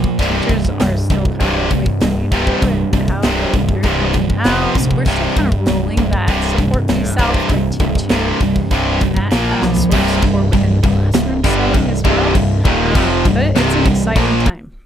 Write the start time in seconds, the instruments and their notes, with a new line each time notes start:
Already playing: distorted electric guitar A#2 F3
0.04 kick
0.19 picked electric bass C1, distorted electric guitar C2 G2 C3, kick, open hi-hat
0.49 picked electric bass C1, distorted electric guitar C2 G2, kick, open hi-hat
0.65 kick
0.80 picked electric bass C1, distorted electric guitar C2 G2, snare, open hi-hat
1.10 picked electric bass C1, distorted electric guitar C2 G2, kick, open hi-hat
1.25 kick
1.40 picked electric bass C1, distorted electric guitar C2 G2 C3, kick, open hi-hat
1.70 distorted electric guitar C2 G2, kick, open hi-hat
1.86 kick
2.01 picked electric bass C1, distorted electric guitar C2 G2, snare, open hi-hat
2.31 picked electric bass C1, distorted electric guitar C2 G2 C3, kick, open hi-hat
2.47 kick
2.62 picked electric bass C1, distorted electric guitar C2 G2, kick, open hi-hat
2.93 picked electric bass C1, distorted electric guitar C2 G2, kick, open hi-hat
3.08 kick
3.22 picked electric bass C1, distorted electric guitar C2 G2 C3, snare, open hi-hat
3.54 picked electric bass C1, distorted electric guitar C2 G2, kick, open hi-hat
3.69 kick
3.83 picked electric bass C1, distorted electric guitar C2 G2 C3, kick, open hi-hat
4.13 distorted electric guitar C2 G2, kick, open hi-hat
4.30 kick
4.44 picked electric bass F1, distorted electric guitar F2 C3 F3, snare, open hi-hat
4.75 picked electric bass A#1, distorted electric guitar F2 C3, kick, open hi-hat
4.91 kick
5.05 picked electric bass C1, distorted electric guitar C2 G2 C3, kick, open hi-hat
5.36 picked electric bass C1, distorted electric guitar C2 G2, kick, open hi-hat
5.52 kick
5.66 picked electric bass C1, distorted electric guitar C2 G2, snare, open hi-hat
5.97 picked electric bass C1, distorted electric guitar C2 G2, kick, open hi-hat
6.13 kick
6.27 picked electric bass C1, distorted electric guitar C2 G2 C3, kick, open hi-hat
6.58 distorted electric guitar C2 G2, kick, open hi-hat
6.74 kick
6.88 picked electric bass C1, distorted electric guitar C2 G2, snare, open hi-hat
7.18 picked electric bass C1, distorted electric guitar C2 G2 C3, kick, open hi-hat
7.34 kick
7.49 picked electric bass C1, distorted electric guitar C2 G2, kick, open hi-hat
7.79 picked electric bass C1, distorted electric guitar C2 G2, kick, open hi-hat
7.95 kick
8.09 picked electric bass C1, distorted electric guitar C2 G2 C3, snare, open hi-hat
8.40 picked electric bass C1, distorted electric guitar C2 G2, kick, open hi-hat
8.56 kick
8.71 picked electric bass C1, distorted electric guitar C2 G2 C3, kick, open hi-hat
9.01 distorted electric guitar C2 G2, kick, open hi-hat
9.16 kick
9.31 picked electric bass A#1, distorted electric guitar A#2 F3 A#3, snare, open hi-hat
9.62 picked electric bass B1, distorted electric guitar A#2 F3, snare
9.76 floor tom
9.91 picked electric bass C1, distorted electric guitar C2 G2 C3, kick, crash
10.22 picked electric bass C1, distorted electric guitar C2 G2, kick, crash
10.53 picked electric bass C1, distorted electric guitar C2 G2, kick, crash
10.84 picked electric bass C1, distorted electric guitar C2 G2, kick, crash
11.14 picked electric bass C1, distorted electric guitar C2 G2, snare, crash
11.44 picked electric bass G1, distorted electric guitar G2 D3 G3, kick, crash
11.74 picked electric bass C1, distorted electric guitar C2 G2, kick, crash
12.04 picked electric bass C1, distorted electric guitar C2 G2 C3, kick, crash
12.35 picked electric bass C1, distorted electric guitar C2 G2, kick, crash
12.65 picked electric bass D#1, distorted electric guitar D#2 A#2 D#3, kick, crash
12.95 picked electric bass F1, distorted electric guitar F2 C3 F3, kick, crash
13.25 picked electric bass C1, distorted electric guitar C2 G2, kick, crash
13.55 picked electric bass C1, distorted electric guitar C2 G2 C3, snare, crash
13.85 picked electric bass C1, distorted electric guitar C2 G2, kick, crash
14.16 picked electric bass A#1, distorted electric guitar A#2 F3 A#3, kick, crash
14.46 picked electric bass C1, overdriven electric guitar C2, kick, crash